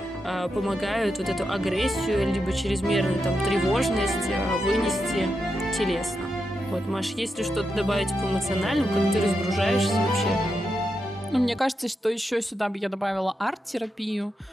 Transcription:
Already playing: cello section E4, violin section E5
0.14 double bass section G#1, viola section B3 D4
0.31 double bass section G#1, viola section B3 D4
0.50 double bass section G#1, viola section B3 D4, cello section B3, violin section B4
0.67 double bass section A1, viola section A3 C4, cello section D4, violin section D5
0.85 double bass section A1, viola section A3 C4, cello section C4, violin section C5
1.04 double bass section A1, viola section A3 C4, cello section D4, violin section D5
1.22 double bass section A1, viola section A3 C4, cello section F4, violin section F5
1.40 double bass section A1, viola section A3 C4, cello section E4, violin section E5
1.59 double bass section A1, viola section A3 C4, cello section D4, violin section D5
1.76 double bass section C2, viola section A3 C4, cello section A4, violin section A5
1.95 double bass section C2, viola section A3 C4, cello section E4, violin section E5
2.12 double bass section C2, viola section A3 C4, cello section C4, violin section C5
2.29 double bass section C2, viola section A3 C4
2.47 double bass section C2, viola section A3 C4
2.65 double bass section C2, viola section A3 C4
2.83 double bass section C2, viola section E3 C4, cello section E4, violin section E5
3.00 viola section G3 E4, cello section D4, violin section D5
3.19 double bass section C2, viola section E3 C4, cello section E4, violin section E5
3.36 viola section G3 E4, cello section G4, violin section G5
3.55 double bass section C2, viola section E3 C4, cello section F4, violin section F5
3.74 viola section G3 E4, cello section E4, violin section E5
3.92 double bass section B1, viola section B3 D4, cello section G4, violin section G5
4.10 viola section G3 B3, cello section F4, violin section F5
4.29 double bass section B1, viola section B3 D4, cello section G4, violin section G5
4.47 viola section G3 B3, cello section B4, violin section B5
4.66 double bass section B1, viola section B3 D4, cello section A4, violin section A5
4.84 viola section G3 B3, cello section D4, violin section D5
5.02 double bass section A1, viola section A3 C4, cello section F4, violin section F5
5.21 cello section E4, violin section E5
5.39 viola section A3 C4, cello section F4, violin section F5
5.58 cello section A4, violin section A5
5.78 viola section B3, cello section G4, violin section G5
5.97 cello section F4, violin section F5
6.16 double bass section G1, viola section C4, cello section F4, violin section F5
6.56 viola section C4, cello section E4, violin section E5
6.95 viola section B3 D4
7.34 double bass section C2, cello section E3, viola section E4, violin section C5 E5
7.72 cello section G3, viola section G4, violin section E5 G5
7.90 cello section A3, viola section A4, violin section F5 A5
8.09 cello section G3, viola section G4, violin section E5 G5
8.45 double bass section F2, cello section F3, viola section F4, violin section D5 F5
8.64 cello section D3, viola section D4, violin section B4 D5
8.81 cello section G3, viola section G4, violin section E5 G5
9.17 cello section F3, viola section F4, violin section D5 F5
9.53 double bass section G2, cello section G3, viola section G4, violin section D5 G5
9.89 cello section A3, viola section A4, violin section F5 A5
10.07 cello section B3, viola section B4, violin section G5 B5
10.26 double bass section A1, cello section A3, viola section A4, violin section E5 A5
10.44 cello section F3, viola section F4, violin section D5 F5
10.63 double bass section G1, cello section A3, viola section A4, violin section F5 A5
11.01 cello section G3, viola section G4, violin section D5 G5

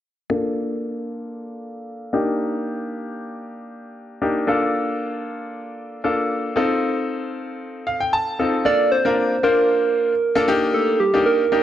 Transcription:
0.30 grand piano A#3 D4 F4 A4
2.13 grand piano A#3 D4 D#4 G4
4.22 grand piano A#3 D4 D#4 G4
4.47 grand piano A#3 D4 F4 A4
6.04 grand piano A#3 D4 F4 A4
6.56 grand piano C4 D#4 F4 A4
7.87 grand piano F5
8.00 grand piano G5
8.13 grand piano A5
8.39 grand piano C4 D#4 F4 A4
8.65 grand piano A#3 D4 F4 A4, soft synth lead D5
8.92 soft synth lead C5
9.05 grand piano A#3 D4 F4 A#4
9.43 grand piano A#3 D4 F4 C5, soft synth lead A#4
10.36 grand piano A#3 D4 F4 A4
10.48 grand piano A#3 D4 D#4 G4
10.74 soft synth lead A4
11.00 soft synth lead G4
11.14 grand piano A#3 D4 D#4 G4
11.26 soft synth lead A#4
11.52 grand piano A#3 D4 D#4 G4

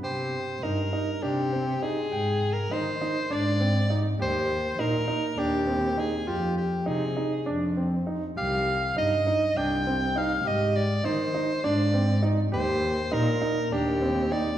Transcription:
0.03 cello C3, grand piano G4, soprano saxophone C5
0.63 cello G2, grand piano D#4, soprano saxophone A#4
0.93 grand piano D#4
1.23 cello C3, grand piano D4, soprano saxophone G4
1.53 grand piano C4
1.82 grand piano D#4, soprano saxophone G#4
2.12 cello G#2, grand piano G5
2.53 soprano saxophone A#4
2.71 cello D#3, grand piano D#4, soprano saxophone C5
3.01 grand piano D#4
3.30 cello G#2, grand piano D4, soprano saxophone D5
3.60 grand piano C4
3.90 grand piano D#4
4.19 cello D#2, grand piano G4, soprano saxophone C5
4.79 cello A#2, grand piano D#4, soprano saxophone A#4
5.08 grand piano D#4
5.38 cello D#2, grand piano D4, soprano saxophone G4
5.67 grand piano C4
5.98 grand piano D#4, soprano saxophone G#4
6.27 cello F2, grand piano F4, soprano saxophone G4
6.58 soprano saxophone G4
6.86 cello C3, grand piano D#4, soprano saxophone G#4
7.17 grand piano D#4
7.46 cello F2, grand piano D4
7.77 grand piano C4
8.07 grand piano D#4
8.37 cello C2, grand piano G4, soprano saxophone F5
8.97 cello G2, grand piano D#4, soprano saxophone D#5
9.27 grand piano D#4
9.56 cello C2, grand piano D4, soprano saxophone G5
9.87 grand piano C4
10.16 grand piano D#4, soprano saxophone F5
10.44 cello G#2, grand piano G4, soprano saxophone D#5
10.76 soprano saxophone D5
11.04 cello D#3, grand piano D#4, soprano saxophone C5
11.34 grand piano D#4
11.64 cello G#2, grand piano D4, soprano saxophone D5
11.94 grand piano C4
12.23 grand piano D#4
12.52 cello D#2, grand piano G4, soprano saxophone C5
13.12 cello A#2, grand piano D#4, soprano saxophone A#4
13.41 grand piano D#4
13.72 cello D#2, grand piano D4, soprano saxophone G4
14.02 grand piano C4
14.32 grand piano D#4, soprano saxophone D5

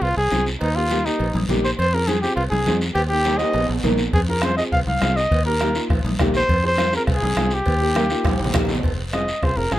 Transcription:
0.01 fingered electric bass C2, flugelhorn F4, cowbell, long guiro
0.17 fingered electric bass C2, flugelhorn G#4
0.31 fingered electric bass C2, upright piano C4 F4 G#4, cowbell, high conga, low timbale, short guiro
0.46 short guiro
0.61 fingered electric bass D#2, flugelhorn D#4, cowbell, long guiro
0.75 upright piano A#3 D#4 G4, flugelhorn F4
0.90 upright piano A#3 D#4 G4, cowbell, high conga, short guiro
1.05 upright piano A#3 D#4 G4, flugelhorn D#4, short guiro
1.19 fingered electric bass A#1, cowbell, long guiro
1.34 fingered electric bass A#1, high conga
1.49 fingered electric bass A#1, upright piano A#3 D#4 G4, cowbell, high conga, low conga, low timbale, short guiro
1.64 flugelhorn C5, short guiro
1.78 fingered electric bass F2, flugelhorn C5, cowbell, long guiro
1.94 upright piano C4 F4 G#4, flugelhorn A#4
2.07 upright piano C4 F4 G#4, flugelhorn G#4, cowbell, high conga, short guiro
2.21 upright piano C4 F4 G#4, flugelhorn G4, short guiro
2.36 fingered electric bass C2, flugelhorn F4, cowbell, long guiro
2.50 fingered electric bass C2, flugelhorn G#4, high conga
2.66 fingered electric bass F2, upright piano C4 F4 G#4, cowbell, high conga, low timbale, short guiro
2.81 short guiro
2.94 fingered electric bass D#2, flugelhorn G4, cowbell, long guiro
3.08 upright piano A#3 D#4 G4, flugelhorn G4
3.25 upright piano A#3 D#4 G4, cowbell, high conga, high timbale, short guiro
3.38 upright piano A#3 D#4 G4, flugelhorn D#5, high timbale, short guiro
3.54 fingered electric bass A#1, cowbell, low timbale, long guiro
3.69 fingered electric bass A#1, low timbale
3.83 fingered electric bass A#1, upright piano A#3 D#4 A#4, cowbell, high conga, low conga, low timbale, short guiro
3.98 low timbale, short guiro
4.13 fingered electric bass F2, flugelhorn G#4, bombo low, cowbell, long guiro
4.28 upright piano C4 F4 G#4, flugelhorn A#4
4.42 upright piano C4 F4 G#4, flugelhorn C5, bombo rim, cowbell, high conga, short guiro
4.57 upright piano C4 F4 G#4, flugelhorn D#5, short guiro
4.72 fingered electric bass C2, flugelhorn F5, bombo low, cowbell, long guiro
4.87 fingered electric bass C2, flugelhorn F5, high conga
5.02 fingered electric bass C2, upright piano C4 F4 G#4, bombo rim, cowbell, high conga, low timbale, short guiro
5.16 flugelhorn D#5, short guiro
5.31 fingered electric bass D#2, bombo low, cowbell, long guiro
5.45 upright piano A#3 D#4 G4, flugelhorn A#4
5.60 upright piano A#3 D#4 G4, bombo rim, cowbell, high conga, short guiro
5.74 upright piano A#3 D#4 F4, short guiro
5.90 fingered electric bass A#1, bombo low, bombo rim, cowbell, long guiro
6.04 fingered electric bass A#1, high conga
6.19 fingered electric bass A#1, upright piano A#3 D#4 G4, bombo low, bombo rim, cowbell, high conga, low conga, low timbale, short guiro
6.34 flugelhorn C5, low conga, short guiro
6.49 fingered electric bass F2, bombo low, cowbell, long guiro
6.63 upright piano C4 F4 G#4, flugelhorn C5
6.77 upright piano C4 F4 A#4, bombo rim, cowbell, high conga, short guiro
6.92 upright piano C4 F4 G#4, flugelhorn A#4, short guiro
7.07 fingered electric bass C2, flugelhorn G#4, bombo low, bombo rim, cowbell, long guiro
7.22 fingered electric bass C2, high conga
7.36 fingered electric bass C2, upright piano C4 F4 G#4, bombo rim, cowbell, high conga, low timbale, short guiro
7.51 flugelhorn G4, short guiro
7.66 fingered electric bass D#2, bombo low, cowbell, long guiro
7.81 upright piano A#3 D#4 G4
7.95 upright piano A#3 D#4 A#4, bombo rim, cowbell, high conga, short guiro
8.10 upright piano A#3 D#4 F4, short guiro
8.25 fingered electric bass A#1, bombo low, bombo rim, cowbell, high conga, high timbale, long guiro
8.39 fingered electric bass A#1, high timbale
8.45 low conga
8.54 fingered electric bass A#1, upright piano A#3 D#4 G4, bombo low, bombo rim, cowbell, low conga, short guiro
8.65 low conga, low timbale, short guiro
8.75 low conga
8.83 fingered electric bass F1, bombo low, cowbell, long guiro
9.13 upright piano C4 F4 G#4, flugelhorn D#5, bombo rim, cowbell, high conga, short guiro
9.28 short guiro
9.42 fingered electric bass C2, upright piano C4 F4 G#4, flugelhorn C5, bombo low, bombo rim, cowbell, long guiro
9.57 fingered electric bass F1, upright piano C4 F4 G#4, flugelhorn A#4
9.71 fingered electric bass G#1, upright piano C4 F4 G#4, flugelhorn G#4, bombo rim, cowbell, high conga, low timbale, short guiro

